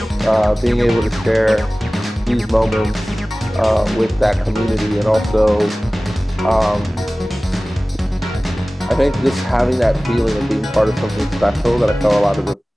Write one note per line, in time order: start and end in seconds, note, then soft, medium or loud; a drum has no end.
0.00 0.87 B3 medium
0.00 0.87 C#4 medium
0.00 0.87 F#4 medium
0.00 0.87 A#4 medium
0.10 0.40 G#2 loud
0.10 kick medium
0.10 tambourine medium
0.20 0.27 A#2 loud
0.20 snare loud
0.20 clap loud
0.20 ride medium
0.20 tambourine medium
0.33 0.42 F#2 medium
0.33 snare soft
0.33 tambourine soft
0.43 0.62 G#1 loud
0.43 0.50 G#2 medium
0.43 kick loud
0.43 ride medium
0.56 tambourine medium
0.66 1.21 G#1 loud
0.66 0.73 G#3 loud
0.66 kick loud
0.66 ride medium
0.66 tambourine medium
0.79 0.84 G#3 medium
0.79 tambourine soft
0.89 1.03 B3 medium
0.89 1.03 C#4 medium
0.89 1.03 F#4 medium
0.89 1.03 A#4 loud
0.89 snare loud
0.89 ride medium
1.02 1.07 A#2 loud
1.02 kick loud
1.02 tambourine medium
1.12 1.23 F#2 medium
1.12 snare loud
1.12 clap loud
1.12 ride medium
1.12 tambourine medium
1.25 1.55 G#1 medium
1.25 1.30 G#2 medium
1.25 snare soft
1.25 tambourine soft
1.35 ride medium
1.47 1.53 G#3 loud
1.47 2.70 B3 medium
1.47 2.70 C#4 medium
1.47 2.70 F#4 medium
1.47 2.70 A#4 medium
1.47 tambourine medium
1.58 1.77 F#1 medium
1.58 1.65 G#3 medium
1.58 kick loud
1.58 ride medium
1.58 tambourine medium
1.70 tambourine soft
1.81 1.91 D#1 medium
1.81 1.88 A#2 loud
1.81 snare soft
1.81 ride medium
1.93 2.02 F#2 medium
1.93 2.23 G#2 loud
1.93 snare loud
1.93 tambourine medium
2.04 2.11 G#2 medium
2.04 clap loud
2.04 ride medium
2.04 tambourine medium
2.16 kick loud
2.16 tambourine soft
2.26 2.46 G#1 loud
2.26 2.34 G#3 loud
2.26 ride medium
2.39 2.45 G#3 medium
2.39 tambourine medium
2.49 3.04 G#1 loud
2.49 kick loud
2.49 ride medium
2.49 tambourine medium
2.62 2.68 A#2 loud
2.62 snare soft
2.62 tambourine soft
2.72 2.83 F#2 medium
2.72 2.87 B3 medium
2.72 2.87 C#4 medium
2.72 2.87 F#4 medium
2.72 2.87 A#4 loud
2.72 ride medium
2.85 2.91 G#2 medium
2.85 kick loud
2.85 tambourine medium
2.95 snare loud
2.95 clap loud
2.95 ride medium
2.95 tambourine medium
3.08 3.38 G#1 medium
3.08 3.14 G#3 loud
3.08 snare medium
3.08 tambourine soft
3.18 3.25 G#3 medium
3.18 ride medium
3.31 4.53 B3 medium
3.31 4.53 C#4 medium
3.31 4.53 F#4 medium
3.31 4.53 A#4 medium
3.31 tambourine medium
3.41 3.60 F#1 medium
3.41 3.48 A#2 loud
3.41 ride medium
3.41 tambourine medium
3.54 3.62 F#2 medium
3.54 tambourine soft
3.64 3.74 D#1 medium
3.64 3.71 G#2 medium
3.64 open hi-hat medium
3.76 4.07 G#2 loud
3.76 kick loud
3.76 tambourine medium
3.87 3.94 G#3 loud
3.87 snare loud
3.87 clap loud
3.87 ride medium
3.87 tambourine medium
3.99 4.05 G#3 medium
3.99 snare soft
3.99 tambourine soft
4.10 4.29 G#1 medium
4.10 kick loud
4.10 ride medium
4.22 4.28 A#2 loud
4.22 tambourine medium
4.33 4.87 G#1 loud
4.33 4.43 F#2 medium
4.33 kick loud
4.33 ride medium
4.33 tambourine medium
4.45 4.51 G#2 medium
4.45 tambourine soft
4.56 4.70 B3 medium
4.56 4.70 C#4 medium
4.56 4.70 F#4 medium
4.56 4.70 A#4 loud
4.56 snare soft
4.56 ride medium
4.68 4.74 G#3 loud
4.68 kick medium
4.68 tambourine medium
4.78 4.86 G#3 medium
4.78 snare loud
4.78 clap loud
4.78 ride medium
4.78 tambourine medium
4.91 5.21 G#1 medium
4.91 snare soft
4.91 tambourine soft
5.02 5.08 A#2 loud
5.02 ride medium
5.14 5.22 F#2 medium
5.14 6.15 B3 medium
5.14 6.15 C#4 medium
5.14 6.15 F#4 medium
5.14 6.15 A#4 medium
5.14 tambourine medium
5.24 5.43 F#1 medium
5.24 5.31 G#2 medium
5.24 kick loud
5.24 ride medium
5.24 tambourine medium
5.37 tambourine soft
5.47 5.57 D#1 medium
5.47 5.54 G#3 loud
5.47 snare medium
5.47 ride medium
5.60 5.90 G#2 loud
5.60 5.65 G#3 medium
5.60 snare loud
5.60 tambourine medium
5.70 clap loud
5.70 ride medium
5.70 tambourine medium
5.83 5.88 A#2 loud
5.83 kick medium
5.83 tambourine soft
5.93 6.12 G#1 medium
5.93 6.03 F#2 medium
5.93 snare loud
5.93 ride medium
6.06 6.11 G#2 medium
6.06 snare loud
6.06 ride medium
6.06 tambourine medium
6.16 6.71 F#1 loud
6.16 6.23 F#2 medium
6.16 kick loud
6.16 ride medium
6.16 tambourine medium
6.29 snare soft
6.29 tambourine soft
6.39 6.46 F#3 loud
6.39 6.53 E4 medium
6.39 6.53 F#4 medium
6.39 6.53 A#4 loud
6.39 ride medium
6.51 6.57 F#3 medium
6.51 kick loud
6.51 tambourine medium
6.62 snare loud
6.62 clap loud
6.62 ride medium
6.62 tambourine medium
6.74 7.04 F#1 medium
6.74 6.80 G#2 loud
6.74 snare medium
6.74 tambourine soft
6.84 6.95 E2 medium
6.84 ride medium
6.97 7.03 F#2 medium
6.97 8.19 E4 medium
6.97 8.19 F#4 medium
6.97 8.19 A#4 medium
6.97 tambourine medium
7.07 7.27 E1 medium
7.07 ride medium
7.07 tambourine medium
7.20 7.26 F#3 loud
7.20 tambourine soft
7.30 7.41 C#2 medium
7.30 7.37 F#3 medium
7.30 open hi-hat medium
7.43 7.73 F#2 loud
7.43 kick medium
7.43 tambourine medium
7.53 7.60 G#2 loud
7.53 snare loud
7.53 clap loud
7.53 ride medium
7.53 tambourine medium
7.66 7.74 E2 medium
7.66 snare soft
7.66 tambourine soft
7.76 7.95 F#1 loud
7.76 7.83 F#2 medium
7.76 kick loud
7.76 ride medium
7.89 tambourine medium
7.99 8.54 F#1 loud
7.99 8.06 F#3 loud
7.99 kick loud
7.99 ride medium
7.99 tambourine medium
8.12 8.17 F#3 medium
8.12 tambourine soft
8.22 8.36 E4 medium
8.22 8.36 F#4 medium
8.22 8.36 A#4 loud
8.22 snare loud
8.22 ride medium
8.35 8.40 G#2 loud
8.35 kick loud
8.35 tambourine medium
8.45 8.55 E2 medium
8.45 snare loud
8.45 clap loud
8.45 ride medium
8.45 tambourine medium
8.57 8.88 F#1 loud
8.57 8.63 F#2 medium
8.57 snare soft
8.57 tambourine soft
8.68 ride medium
8.80 8.86 F#3 loud
8.80 9.81 E4 medium
8.80 9.81 F#4 medium
8.80 9.81 A#4 medium
8.80 tambourine medium
8.91 9.10 E1 medium
8.91 8.98 F#3 medium
8.91 kick loud
8.91 ride medium
8.91 tambourine medium
9.04 tambourine soft
9.13 9.24 C#2 medium
9.13 9.21 G#2 loud
9.13 snare soft
9.13 ride medium
9.26 9.35 E2 medium
9.26 9.56 F#2 loud
9.26 snare loud
9.26 tambourine medium
9.36 9.43 F#2 medium
9.36 clap loud
9.36 ride medium
9.36 tambourine medium
9.49 kick medium
9.49 tambourine soft
9.59 9.78 F#1 loud
9.59 9.66 F#3 medium
9.59 ride medium
9.72 9.78 F#3 medium
9.72 tambourine medium
9.82 10.37 C#2 loud
9.82 kick loud
9.82 ride medium
9.82 tambourine medium
9.95 10.01 D#3 loud
9.95 snare soft
9.95 tambourine soft
10.05 10.16 B2 medium
10.05 10.20 C#4 medium
10.05 10.20 E4 medium
10.05 10.20 B4 loud
10.05 ride medium
10.18 10.23 C#3 medium
10.18 kick loud
10.18 tambourine medium
10.28 snare loud
10.28 clap loud
10.28 ride medium
10.28 tambourine medium
10.40 10.71 C#2 medium
10.40 10.46 C#4 loud
10.40 snare medium
10.40 tambourine soft
10.51 10.58 C#4 medium
10.51 ride medium
10.63 11.86 C#4 medium
10.63 11.86 E4 medium
10.63 11.86 B4 medium
10.63 tambourine medium
10.74 10.93 B1 loud
10.74 10.81 D#3 loud
10.74 ride medium
10.74 tambourine medium
10.86 10.95 B2 medium
10.86 tambourine soft
10.96 11.07 G#1 medium
10.96 11.04 C#3 medium
10.96 snare loud
10.96 ride medium
11.09 11.39 G#1 loud
11.09 snare soft
11.09 tambourine medium
11.19 11.27 C#4 loud
11.19 kick medium
11.19 clap loud
11.19 ride medium
11.19 tambourine medium
11.32 11.38 C#4 medium
11.32 snare loud
11.32 ride medium
11.32 tambourine soft
11.43 11.62 C#2 loud
11.43 snare soft
11.55 11.61 D#3 loud
11.55 kick medium
11.55 ride medium
11.55 tambourine medium
11.65 12.20 C#2 loud
11.65 11.76 B2 medium
11.65 snare loud
11.65 ride medium
11.65 tambourine medium
11.78 11.84 C#3 medium
11.78 snare soft
11.78 tambourine soft
11.88 12.03 C#4 medium
11.88 12.03 E4 medium
11.88 12.03 B4 loud
11.88 kick medium
11.88 ride medium
12.01 12.07 C#4 loud
12.01 snare soft
12.01 tambourine medium
12.11 12.18 C#4 medium
12.11 snare loud
12.11 clap loud
12.11 ride medium
12.11 tambourine medium
12.24 12.54 C#2 medium
12.24 snare soft
12.24 tambourine soft
12.34 12.41 D#3 loud
12.34 ride medium
12.47 12.54 B2 medium
12.47 12.54 C#4 medium
12.47 12.54 E4 medium
12.47 12.54 B4 medium
12.47 tambourine medium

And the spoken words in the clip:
uh, being able to share these moments uh, with that community and also um, I think just having that feeling of being part of something special that I felt a lot of the